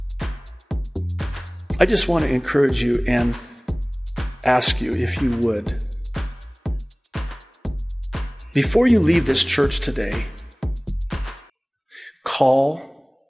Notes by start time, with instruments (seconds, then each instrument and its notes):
Already playing: fm bass F1
0.10 shaker
0.21 kick, clap, shaker
0.35 shaker
0.46 fm bass A#1, shaker
0.60 shaker
0.71 kick, shaker
0.85 shaker
0.95 fm bass F2, shaker
1.09 shaker
1.20 kick, clap, shaker
1.34 clap, shaker
1.45 shaker
1.59 shaker
1.70 fm bass F1, kick, shaker
1.84 shaker
1.95 shaker
2.08 shaker
2.20 kick, clap, shaker
2.33 shaker
2.44 fm bass A#1, shaker
2.58 shaker
2.69 kick, shaker
2.83 shaker
2.94 fm bass F1, shaker
3.08 shaker
3.19 fm bass F1, kick, clap, shaker
3.32 clap, shaker
3.44 shaker
3.57 shaker
3.68 fm bass F1, kick, shaker
3.82 shaker
3.93 shaker
4.07 shaker
4.18 kick, clap, shaker
4.32 shaker
4.43 fm bass A#1, shaker
4.56 shaker
4.67 kick, shaker
4.81 shaker
4.92 fm bass F2, shaker
5.06 shaker
5.17 kick, clap, shaker
5.31 clap, shaker
5.42 shaker
5.56 shaker
5.66 fm bass F1, kick, shaker
5.80 shaker
5.92 shaker
6.05 shaker
6.16 kick, clap, shaker
6.30 shaker
6.41 fm bass A#1, shaker
6.55 shaker
6.66 kick, shaker
6.79 shaker
6.91 shaker
7.04 shaker
7.15 kick, clap, shaker
7.29 clap, shaker
7.40 shaker
7.54 shaker
7.65 fm bass F1, kick, shaker
7.78 shaker
7.90 shaker
8.03 shaker
8.14 kick, clap, shaker
8.28 shaker
8.39 fm bass A#1, shaker
8.53 shaker
8.64 kick, shaker
8.78 shaker
8.89 fm bass F2, shaker
9.03 shaker
9.14 kick, clap, shaker
9.27 clap, shaker
9.39 shaker
9.52 shaker
9.63 fm bass F1, kick, shaker
9.77 shaker
9.88 shaker
10.02 shaker
10.13 kick, clap, shaker
10.26 shaker
10.38 fm bass A#1, shaker
10.51 shaker
10.62 kick, shaker
10.76 shaker
10.87 fm bass F1, shaker
11.01 shaker
11.12 fm bass F1, kick, clap, shaker
11.26 clap, shaker
11.37 shaker